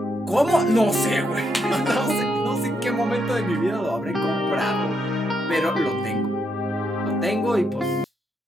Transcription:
Already playing: G#2 G#3 C4 G4
0.26 C#3 G#3 C4 F4
0.48 F4
0.95 G4
1.64 G#4
1.86 A#4
2.10 A#2 C#4 G#4 A#4
3.92 C3 G3 D#4 A#4
4.15 G4
4.61 G#4
5.30 A#4
5.53 C5
5.76 G#2 G#3 C4 G4
7.59 C#3 F4
7.81 F4

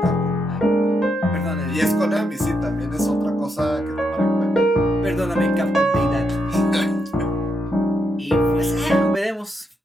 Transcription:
Already playing: G#4
0.03 F1 F2
0.61 G#3 A#3 C4 D4 A#4
1.02 C5
1.23 F2
1.81 F3 G#3 D#4
2.40 A#1
2.99 G#3 A#3 C4 D4
3.59 D#2
3.98 C#5
4.17 F3 G3 C#4 D#4
4.56 A#4
4.76 A#1
5.35 F3 G3 C#4 D#4 C5
5.75 C#5
5.94 A#1
6.53 F3 G3 C#4 D#4
7.13 A#1 A#2
7.71 F3 G3 C#4 D#4
8.31 A#1 A#4
8.89 F3 G3 C#4 D#4 C#5

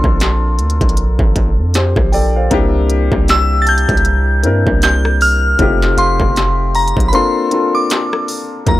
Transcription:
Already playing: A#3 C4 D4 F4 A4 A#4 C6
0.04 A#1, kick, cross-stick
0.20 snare, closed hi-hat
0.59 D2, closed hi-hat
0.70 closed hi-hat
0.81 A#1, kick, closed hi-hat
0.89 closed hi-hat
0.97 closed hi-hat
1.19 A1, kick
1.36 kick, closed hi-hat
1.58 F2
1.74 G4 C5, snare, closed hi-hat
1.96 A#1, kick, cross-stick
2.12 A4 D5 G5, open hi-hat
2.36 C5 F5
2.51 C2 A#3 C4 D4 E4 G4, kick, closed hi-hat
2.90 closed hi-hat
3.12 C2, kick, cross-stick
3.28 E6, snare, closed hi-hat
3.62 A6
3.66 A5 G6, closed hi-hat
3.78 closed hi-hat
3.89 C2, kick, closed hi-hat
3.97 closed hi-hat
4.05 closed hi-hat
4.43 G2 A#3 C4 D4 E4 A#4, closed hi-hat
4.67 C2, kick
4.82 G6, snare, closed hi-hat
5.05 cross-stick
5.21 F6, open hi-hat
5.59 F1 A3 C4 D#4 F4 G4, kick, closed hi-hat
5.82 snare
5.97 F1 F5 C6, closed hi-hat
6.20 F1, kick, cross-stick
6.36 snare, closed hi-hat
6.75 A#5, closed hi-hat, open hi-hat
6.88 closed hi-hat
6.97 A#1, kick, closed hi-hat
7.08 B5
7.12 A#3 C4 D4 F4 A4 C6, closed hi-hat
7.51 A#3 C4 D4 F4 A4, closed hi-hat
7.75 D6
7.90 snare, closed hi-hat
8.13 cross-stick
8.28 open hi-hat
8.66 D#2 F#3 A#3 D#4 F4 A#4 A#5, kick, closed hi-hat

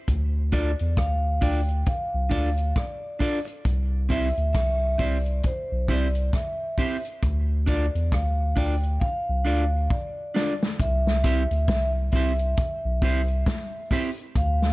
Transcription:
0.08 D2, kick, closed hi-hat
0.52 D4 F4 A4 D5, kick, closed hi-hat
0.79 E2, closed hi-hat
0.97 D2 F5, kick, cross-stick, closed hi-hat
1.41 D2 D4 F4 A4 D5 G5, kick, open hi-hat
1.69 closed hi-hat
1.86 F5, kick, closed hi-hat
2.14 C2
2.29 D2 D4 F4 A4 D5, kick, open hi-hat
2.57 closed hi-hat
2.76 D5, kick, cross-stick, closed hi-hat
3.19 D4 F4 A4 D5, kick, open hi-hat
3.45 muted clean electric guitar stroke, closed hi-hat
3.65 C2, kick, closed hi-hat
4.09 C4 E4 G4 C5 E5, kick, open hi-hat
4.37 D2, closed hi-hat
4.53 C2 E5, kick, cross-stick, closed hi-hat
4.98 C2 C4 E4 G4 C5 D5, kick, open hi-hat
5.26 closed hi-hat
5.43 C5, kick, closed hi-hat
5.71 B1
5.88 C2 C4 E4 G4 C5 D5, kick, open hi-hat
6.15 closed hi-hat
6.33 E5, kick, cross-stick, closed hi-hat
6.78 C4 E4 G4 C5, kick, open hi-hat
7.05 closed hi-hat
7.23 D2, kick, closed hi-hat
7.66 D4 F4 A4 D5, kick, closed hi-hat
7.95 E2, closed hi-hat
8.12 D2 F5, kick, cross-stick, closed hi-hat
8.56 D2 D4 F4 A4 D5 G5, kick, open hi-hat
8.83 closed hi-hat
9.00 F5, kick
9.29 C2
9.45 D2 D4 F4 A4 D5
9.90 D5, kick
10.34 D4 F4 A4 D5, snare
10.63 snare
10.80 C2 E5, kick, closed hi-hat
11.07 snare
11.24 C4 E4 G4 C5, kick, closed hi-hat
11.51 D2, closed hi-hat
11.68 C2 E5, kick, snare, closed hi-hat
12.12 C2 C4 E4 G4 C5 E5, kick, open hi-hat
12.39 closed hi-hat
12.57 kick, closed hi-hat
12.85 B1
13.02 C2 C4 E4 G4 C5, kick, open hi-hat
13.28 closed hi-hat
13.46 kick, snare, closed hi-hat
13.91 C4 E4 G4 C5, kick, open hi-hat
14.17 closed hi-hat
14.35 D2 F5, kick, closed hi-hat
14.62 snare

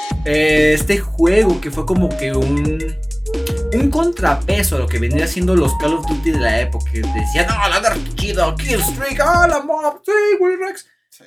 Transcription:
Already playing: D#4 C#5 F5 G#5, reverse cymbal
0.03 closed hi-hat
0.11 G#1, kick, impact, shaker
0.26 closed hi-hat, shaker
0.34 open hi-hat
0.49 D#1, closed hi-hat, shaker
0.57 snare, shaker
0.72 closed hi-hat, shaker
0.80 G#1, finger snap, kick, open hi-hat
0.95 closed hi-hat, shaker
1.03 shaker
1.18 closed hi-hat, shaker
1.26 open hi-hat, claves
1.41 G#5, closed hi-hat, shaker
1.50 D#1, snare, shaker
1.65 shaker
1.73 D#1, open hi-hat
1.88 closed hi-hat, shaker
1.96 F#1 D#5, kick, shaker
2.11 finger snap, snare, closed hi-hat, shaker
2.19 open hi-hat
2.34 C#2, closed hi-hat, shaker
2.42 snare, shaker
2.57 closed hi-hat, claves, shaker
2.65 F#1 A#4, kick, open hi-hat
2.80 A#4, closed hi-hat, claves, shaker
2.88 shaker
3.03 closed hi-hat, shaker
3.11 open hi-hat
3.26 A#4, closed hi-hat, shaker
3.34 C#2, snare, shaker
3.49 kick, closed hi-hat, shaker
3.57 C#2, open hi-hat
3.72 closed hi-hat, claves, shaker
3.80 D#2, kick, shaker
3.95 closed hi-hat, shaker
4.03 open hi-hat
4.18 A#1, closed hi-hat, shaker
4.26 snare, shaker
4.42 closed hi-hat, shaker
4.49 D#2, finger snap, kick, open hi-hat
4.65 closed hi-hat, shaker
4.73 shaker
4.88 closed hi-hat, shaker
4.96 open hi-hat, claves
5.11 D#5, closed hi-hat, shaker
5.19 A#1, snare, shaker
5.34 shaker
5.42 C#2, open hi-hat
5.57 closed hi-hat, shaker
5.65 C#2 A#5, kick, shaker
5.80 finger snap, snare, closed hi-hat, shaker
5.88 open hi-hat
6.03 G#1 G#5, closed hi-hat, shaker
6.11 snare, shaker
6.26 closed hi-hat, claves, shaker
6.34 C#2 A#5, kick, open hi-hat
6.49 closed hi-hat, claves, shaker
6.57 shaker
6.72 closed hi-hat, shaker
6.80 open hi-hat
6.96 closed hi-hat, shaker
7.03 G#5, snare, shaker
7.19 kick, closed hi-hat, shaker
7.27 G#1, open hi-hat
7.42 closed hi-hat, claves, shaker
7.50 G#1, kick, shaker
7.65 closed hi-hat, shaker
7.73 open hi-hat
7.88 D#1, closed hi-hat, shaker
7.96 snare, shaker
8.11 closed hi-hat, shaker
8.19 G#1, finger snap, kick, open hi-hat
8.34 closed hi-hat, shaker
8.42 shaker
8.57 closed hi-hat, shaker
8.65 open hi-hat, claves
8.80 G#5, closed hi-hat, shaker
8.88 D#1, snare, shaker
9.03 shaker
9.11 D#1, open hi-hat
9.26 closed hi-hat, shaker
9.34 F#1 D#5, kick, shaker
9.49 finger snap, snare, closed hi-hat, shaker

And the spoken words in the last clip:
este juego que fue como que un. Un contrapeso a lo que vendría siendo los Call of Duty de la época. Que decían, no, la guerra chido, Kill Streak, ah, la mob, sí, Willy Rex.